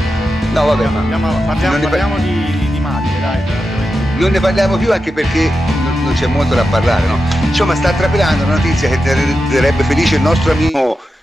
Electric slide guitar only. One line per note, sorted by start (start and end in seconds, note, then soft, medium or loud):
0.00 0.26 B4 medium
0.73 0.86 F#4 medium
0.89 1.01 G#4 medium
1.03 1.16 A4 medium
1.16 1.30 B4 medium
1.32 1.45 E5 medium
1.47 1.60 G#5 medium
1.63 2.46 F#5 medium
2.95 3.21 A5 medium
3.22 3.35 E5 medium
3.38 3.50 D5 medium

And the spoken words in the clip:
No, vabbè, andiamo, ma andiamo, parliamo, parliamo di, di, maglie, dai, dell'argomento più. Non ne parliamo più anche perché no, non c'è molto da parlare, no? Insomma, sta trapelando una notizia che renderebbe felice il nostro amico